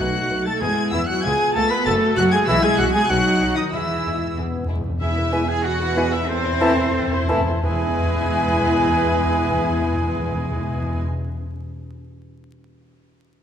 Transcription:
Already playing: F#4
0.00 B2 F#3 A3 D#4 F#4 F#5 F#6
0.29 B1 D#4 B4
0.46 A3 A4 A5 A6
0.61 E2 G#3 B3 E4 G#4 B4 G#5 G#6
0.92 E2 E3 E4 B4 E5 E6
1.07 F#3 F#4 F#5 F#6
1.22 C#2 G#3 F4 G#4 B4 G#5 G#6
1.54 C#2 A3 F4 A4 B4 A5 A6
1.70 B3 B4 B5 B6
1.85 F#1 A3 F#4 A4 A5 A6
2.16 F#1 F#3 F#4 A4 F#5 F#6
2.32 G#3 G#4 G#5 G#6
2.47 B1 B2 E3 G#3 E4 G#4 E5 E6
2.62 G#3 G#4 G#5 G#6
2.78 B1 F#3 E4 F#4 G#4 F#5 F#6
2.93 G#3 G#4 G#5 G#6
3.08 B1 F#3 D#4 F#4 F#5 F#6
3.42 B1 D#4 F#4
3.56 D#3 D#4 D#5 D#6
3.72 E2 E3 G#3 E4 G#4 E5 E6
3.80 E2
3.88 E2
3.96 E2
4.03 E2 E4 G#4
4.11 E2
4.18 E2
4.34 E2 B3 E4 G#4
4.41 E2
4.50 E2
4.57 E2
4.65 E2 G#3 E4 G#4
4.69 E2
4.81 E2
4.88 E2
5.00 E2 B3 E4 G#4 E5
5.17 E4 B4
5.32 E3 G#3 B3 E4 G#4 B4 G#5
5.48 E4 G#4 B4 G#5
5.63 B3 F#4 G#4 F#5
5.80 E4 B4
5.95 E3 G#3 B3 E4 G#4 B4 G#5
6.11 E4 B4 E5
6.27 E2 C4 A4 C5
6.37 E2
6.44 E2 E4 C5
6.52 E2
6.60 E2 E3 A3 C4 E4 A4 A5
6.68 E2
6.76 E2 E4 C5
6.84 E2
6.91 E2 C4 A4
6.99 E2
7.07 E2 E4 C5
7.16 E2
7.24 E2
7.28 E2 E3 A3 C4 E4 A4 A5
7.41 E2
7.47 E2 E4 C5
7.62 E2 E3 G#3 B3 E4 G#4 B4 G#5
7.69 E2
7.76 E2
7.82 E2
7.89 E2
7.96 E2
8.03 E2
8.09 E2
8.15 E2
8.22 E2
8.28 E2
8.34 E2
8.41 E2
8.47 E2
8.53 E2
8.60 E2
8.66 E2
8.72 E2
8.79 E2
8.85 E2
8.92 E2
8.98 E2
9.05 E2
9.11 E2
9.17 E2
9.24 E2
9.30 E2
9.37 E2
9.44 E2
9.51 E2
9.58 E2
9.64 E2
9.70 E2
9.76 E2
9.82 E2
9.88 E2
9.94 E2
10.00 E2
10.07 E2
10.13 E2
10.19 E2
10.25 E2
10.31 E2
10.38 E2
10.44 E2
10.50 E2
10.57 E2
10.63 E2
10.69 E2
10.76 E2
10.82 E2
10.88 E2
10.94 E2

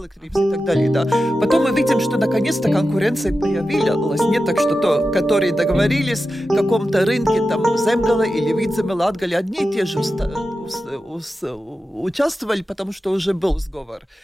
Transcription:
0.35 G3 G4
0.74 C3 A#3 D#4
1.12 A#3 A#4
1.50 C4 C5
1.89 A#3 A#4
2.66 D#3 G3 D4
3.42 G3 G4
3.74 G#4
3.81 A3 A4
4.19 A#3 A#4
4.58 D4 D5
5.74 D3 F3 C4
6.50 G3 G4
7.27 A3 A4
7.64 A#3 A#4
8.03 A3 A4
9.58 G3 G4
9.97 D3 F3 A3 A#3 A4
10.35 A#3 A#4
10.74 A#3 A#4

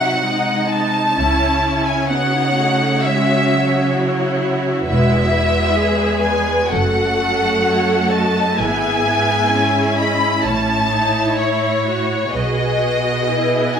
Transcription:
Already playing: C3 F#3 D#4 F#4 E5 F#5
0.23 G#3 D#4 D#5
0.70 D#4 A5
1.15 C#2 C#3 C#4 E4 C#5
1.64 E4
1.86 G#5
2.10 B3 D#4 F#4 C#5 F#5
2.57 A3
3.03 G#3 C#4 E5
3.52 F#3
3.98 E4
4.87 E1 E2 G#3 E4 B4 E5
5.34 G#3
5.78 G#4
6.24 B4 G#5
6.69 F#1 F#2 A3 F#4 A4 F#5
7.65 C#5
8.11 D#5 A5
8.57 G#1 G#2 B3 E4 G#4 E5 G#5
9.04 B3
9.51 C#4 E5
9.97 D#5 B5
10.44 A1 A2 C#4 E4 C#5 A5
10.92 D#4
11.38 E4 C#5
11.86 F#4
12.32 B1 B2 F#4 G#4 B4 D#5
12.79 B4
13.26 B3 E4 G#4
13.75 D#4 G#5

